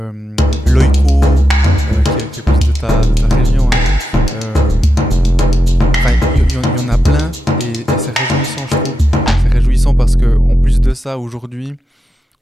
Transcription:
0.38 kick loud
0.38 closed hi-hat medium
0.38 low conga medium
0.38 cabasa soft
0.53 closed hi-hat soft
0.66 1.65 C#2 loud
0.66 cabasa medium
0.80 closed hi-hat soft
0.80 low conga medium
0.80 cabasa soft
0.94 closed hi-hat medium
0.94 cabasa soft
1.08 closed hi-hat soft
1.22 low conga medium
1.22 cabasa medium
1.36 cabasa soft
1.50 finger snap medium
1.50 closed hi-hat medium
1.50 cabasa soft
1.63 1.75 F2 medium
1.63 closed hi-hat soft
1.63 low conga medium
1.63 cabasa soft
1.77 kick medium
1.77 cabasa medium
1.91 2.03 C#2 medium
1.91 kick medium
1.91 cabasa soft
2.06 closed hi-hat medium
2.06 low conga medium
2.06 cabasa soft
2.20 closed hi-hat soft
2.33 cabasa medium
2.47 2.58 C#2 medium
2.47 low conga medium
2.47 cabasa soft
2.61 kick loud
2.61 closed hi-hat medium
2.61 cabasa soft
2.75 closed hi-hat soft
2.88 3.87 D#1 loud
2.88 low conga medium
2.88 cabasa medium
3.03 closed hi-hat soft
3.03 cabasa soft
3.17 closed hi-hat medium
3.17 cabasa soft
3.31 closed hi-hat soft
3.31 low conga medium
3.45 cabasa medium
3.59 cabasa soft
3.72 finger snap medium
3.72 closed hi-hat medium
3.72 low conga medium
3.72 cabasa soft
3.85 3.97 G1 medium
3.85 closed hi-hat soft
3.85 cabasa soft
4.00 cabasa medium
4.13 4.25 D#1 loud
4.13 low conga medium
4.13 cabasa soft
4.28 closed hi-hat medium
4.28 cabasa soft
4.41 closed hi-hat soft
4.55 kick loud
4.55 low conga medium
4.55 cabasa medium
4.69 4.81 D#1 medium
4.69 cabasa soft
4.83 kick loud
4.83 closed hi-hat medium
4.83 cabasa soft
4.97 closed hi-hat soft
4.97 low conga medium
5.11 6.10 F1 loud
5.11 cabasa medium
5.25 closed hi-hat soft
5.25 cabasa soft
5.39 closed hi-hat medium
5.39 low conga medium
5.39 cabasa soft
5.53 closed hi-hat soft
5.67 cabasa medium
5.81 low conga medium
5.81 cabasa soft
5.94 finger snap medium
5.94 closed hi-hat medium
5.94 cabasa soft
6.08 6.20 A#1 medium
6.08 closed hi-hat soft
6.08 cabasa soft
6.22 kick medium
6.22 low conga medium
6.22 cabasa medium
6.36 6.47 F1 medium
6.36 kick loud
6.36 cabasa soft
6.50 closed hi-hat medium
6.50 cabasa soft
6.64 closed hi-hat soft
6.64 low conga medium
6.78 cabasa medium
6.91 7.03 F1 medium
6.91 cabasa soft
7.05 kick loud
7.05 closed hi-hat medium
7.05 low conga medium
7.05 cabasa soft
7.19 closed hi-hat soft
7.33 cabasa medium
7.47 closed hi-hat soft
7.47 low conga medium
7.47 cabasa soft
7.61 closed hi-hat medium
7.61 cabasa soft
7.75 closed hi-hat soft
7.88 low conga medium
7.88 cabasa medium
8.03 cabasa soft
8.16 finger snap medium
8.16 closed hi-hat medium
8.16 cabasa soft
8.30 closed hi-hat soft
8.30 low conga medium
8.30 cabasa soft
8.44 cabasa medium
8.58 closed hi-hat soft
8.58 cabasa soft
8.72 closed hi-hat medium
8.72 low conga medium
8.72 cabasa soft
8.85 closed hi-hat soft
9.00 kick loud
9.00 cabasa medium
9.13 closed hi-hat soft
9.13 low conga medium
9.13 cabasa soft
9.27 10.90 F1 medium
9.27 snare loud
9.27 clap medium
9.27 floor tom loud

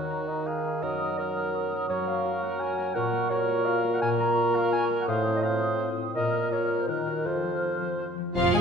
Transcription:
0.00 0.84 D#3 soft
0.00 0.85 D#3 medium
0.00 0.99 A#3 soft
0.00 0.28 D#4 soft
0.00 0.49 F#4 soft
0.00 1.17 F#4 soft
0.00 0.29 C#5 medium
0.00 0.79 A#5 soft
0.11 0.45 A#4 soft
0.27 0.63 D#4 soft
0.27 0.45 D#5 medium
0.45 0.84 G#4 soft
0.45 4.02 A#4 soft
0.45 0.83 F5 medium
0.64 1.90 D#4 soft
0.81 1.88 F#2 soft
0.81 2.94 F#3 medium
0.81 1.18 A#4 soft
0.81 1.20 D#5 medium
0.81 1.18 D#6 soft
1.00 1.35 A#3 soft
1.18 1.53 F#4 soft
1.18 1.72 A#4 medium
1.18 1.88 A#4 soft
1.18 1.88 D#6 soft
1.36 1.71 A#3 soft
1.54 2.24 F#4 soft
1.72 2.06 A#3 soft
1.89 2.96 F#2 medium
1.89 2.92 A#4 medium
1.89 2.06 C#5 medium
1.89 2.67 C#6 medium
2.07 2.41 A#3 soft
2.07 2.44 F5 medium
2.25 2.59 F#4 soft
2.42 2.77 A#3 soft
2.42 2.61 F#5 medium
2.60 3.29 F#4 soft
2.60 2.96 G#5 medium
2.78 3.12 A#3 soft
2.94 5.04 A#2 medium
2.94 4.01 A#2 medium
2.94 3.30 A#4 medium
2.94 3.32 F#5 medium
2.94 3.29 C#6 medium
3.13 3.47 A#3 soft
3.30 3.65 F#4 medium
3.30 4.00 A#4 medium
3.30 3.67 C#5 medium
3.30 4.00 C#6 medium
3.48 3.83 A#3 soft
3.65 4.03 F#4 medium
3.65 3.96 F5 medium
3.84 4.18 A#3 soft
3.94 4.01 F#5 medium
4.01 5.10 A#2 medium
4.01 5.06 A#4 medium
4.01 4.09 G#5 medium
4.01 5.06 C#6 medium
4.20 4.53 A#3 medium
4.20 4.57 A#5 medium
4.37 4.71 F4 medium
4.54 4.89 A#3 soft
4.54 4.72 F5 medium
4.72 5.42 F4 medium
4.72 4.84 G#5 medium
4.90 5.09 A#3 medium
5.01 5.08 F#5 medium
5.08 5.87 A2 medium
5.08 6.17 A2 medium
5.08 5.43 C5 medium
5.08 5.21 F5 medium
5.08 5.43 D#6 medium
5.26 5.60 C4 soft
5.36 5.45 D#5 medium
5.43 5.78 F4 medium
5.43 5.90 C5 medium
5.43 5.80 F5 medium
5.43 6.14 D#6 medium
5.61 5.95 C4 soft
5.79 6.50 F4 soft
5.97 6.17 C4 soft
6.15 6.89 A#2 medium
6.15 6.90 A#2 medium
6.15 6.49 A#4 medium
6.15 6.54 D#5 medium
6.15 6.51 F6 medium
6.33 6.68 A#3 soft
6.51 6.89 F4 soft
6.51 6.87 A#4 soft
6.51 6.82 C#5 medium
6.51 6.88 F6 medium
6.69 7.26 A#3 soft
6.80 6.89 C5 medium
6.88 7.27 D#3 soft
6.88 7.27 D#3 medium
6.88 7.28 A#4 soft
6.88 7.26 A#4 medium
6.88 7.25 F#6 soft
7.06 7.27 D#4 soft
7.06 7.27 F#4 soft
7.25 8.38 F2 soft
7.25 8.18 F3 soft
7.25 7.99 A4 medium
7.25 8.18 C5 soft
7.25 8.05 F6 soft
7.43 7.80 F3 soft
7.62 7.98 F4 soft
7.81 8.16 F3 soft
7.99 8.60 F4 soft
8.17 8.53 F3 soft
8.35 8.54 F1 medium
8.35 8.53 F2 medium
8.35 8.60 A#2 medium
8.35 8.53 F3 medium
8.35 8.54 F3 medium
8.35 8.53 F4 medium
8.35 8.54 F4 medium
8.35 8.53 F5 medium
8.53 8.60 G#1 medium
8.53 8.60 G#2 medium
8.53 8.60 F3 soft
8.53 8.60 G#3 medium
8.53 8.60 G#4 medium
8.53 8.60 G#5 medium

